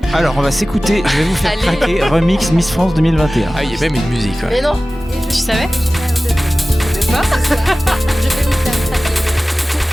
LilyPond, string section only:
\new Staff \with { instrumentName = "String section" } { \time 4/4 \key d \dorian \tempo 4 = 77 << { d'''1 | e'''1~ | e'''1 | } \\ { <c' f''>1 | <b' g''>1 | <d'' e''>1 | } >> }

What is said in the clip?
Alors, on va s'écouter. Je vais vous faire craquer remix Miss France 2021. Ah, il y a même une musique. ouais. Mais non Tu savais Je savais pas. je vais vous faire craquer.